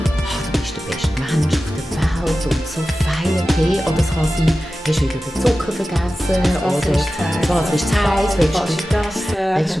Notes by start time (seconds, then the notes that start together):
Already playing: F3 G3 A#3
0.05 G1 G4 D5, kick, closed hi-hat, shaker
0.18 kick, closed hi-hat, shaker
0.30 G1, open hi-hat
0.43 closed hi-hat, shaker
0.54 A#4, kick, snare, closed hi-hat, shaker
0.67 closed hi-hat, shaker
0.79 open hi-hat
0.92 finger snap, closed hi-hat, shaker
1.04 G2, kick, closed hi-hat, shaker
1.17 finger snap, closed hi-hat, shaker
1.28 G3 A#3 D4 F4 A4, open hi-hat
1.42 F2, closed hi-hat, shaker
1.53 kick, snare, closed hi-hat, shaker
1.66 G2, closed hi-hat, shaker
1.78 F1 A4 E6, open hi-hat
1.90 F1 G3 C4 E4 F4 A4, closed hi-hat, shaker
2.02 F1, kick, closed hi-hat, shaker
2.16 closed hi-hat, shaker
2.26 F1 C5, snare, open hi-hat
2.40 closed hi-hat, shaker
2.51 C5, kick, snare, closed hi-hat, shaker
2.64 closed hi-hat, shaker
2.75 E5, open hi-hat
2.89 finger snap, kick, closed hi-hat, shaker
3.00 E5, kick, closed hi-hat, shaker
3.13 finger snap, closed hi-hat, shaker
3.24 F2 G3 C4 E4 F4 A4 F5, open hi-hat
3.38 closed hi-hat, shaker
3.49 A1 G5, kick, snare, closed hi-hat, shaker
3.63 C2, closed hi-hat, shaker
3.74 A1, open hi-hat
3.86 A1 G3 C4 E4 F4 A4 F5, closed hi-hat, shaker
3.99 F1, kick, closed hi-hat, shaker
4.12 kick, closed hi-hat, shaker
4.23 F1, open hi-hat
4.37 closed hi-hat, shaker
4.48 kick, snare, closed hi-hat, shaker
4.61 closed hi-hat, shaker
4.72 C5, open hi-hat
4.86 finger snap, closed hi-hat, shaker
4.97 kick, closed hi-hat, shaker
5.10 finger snap, closed hi-hat, shaker
5.22 open hi-hat
5.34 C2 G3 C4 E4 F4 A4, closed hi-hat, shaker
5.46 kick, snare, closed hi-hat, shaker
5.60 closed hi-hat, shaker
5.71 open hi-hat
5.84 closed hi-hat, shaker
5.96 G1 G3 A#3, kick, closed hi-hat, shaker
6.09 closed hi-hat, shaker
6.20 G1 G5, snare, open hi-hat
6.33 closed hi-hat, shaker
6.44 F5, kick, snare, closed hi-hat, shaker
6.58 closed hi-hat, shaker
6.70 F5, open hi-hat
6.82 finger snap, kick, shaker
6.94 A5, kick, closed hi-hat, shaker
7.07 finger snap, closed hi-hat, shaker
7.18 G2 G3 A#3 D4 F4 A4 A5, open hi-hat
7.32 closed hi-hat, shaker
7.43 A#1 G5, kick, snare, closed hi-hat, shaker
7.56 F1, closed hi-hat, shaker
7.68 C2 F5, open hi-hat
7.80 C2 G3 A#3 D4 F4 A4, closed hi-hat, shaker
7.93 G1 F5, kick, closed hi-hat, shaker
8.06 kick, closed hi-hat, shaker
8.17 G1, open hi-hat
8.30 closed hi-hat, shaker
8.41 D5, kick, snare, closed hi-hat, shaker
8.54 closed hi-hat, shaker
8.66 open hi-hat
8.79 finger snap, closed hi-hat, shaker
8.91 G2, kick, closed hi-hat, shaker
9.03 finger snap, closed hi-hat, shaker
9.15 G3 A#3 D4 F4 A4, open hi-hat
9.28 F2, closed hi-hat, shaker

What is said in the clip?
ah, du bist der beste Mensch auf der Welt und so feiner Tee. Oder es kann sein, hast du wieder den Zucker vergessen. Das Wasser oder ist zu heiß, das Wasser ist zu heiß, willst du, willst du